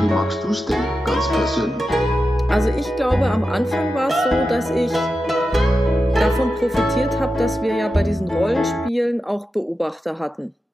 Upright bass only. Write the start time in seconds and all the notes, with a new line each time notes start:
Already playing: F#2
0.69 C#2
1.90 B1
3.11 F#2
4.31 E2
5.52 B1
6.74 A1
7.94 E2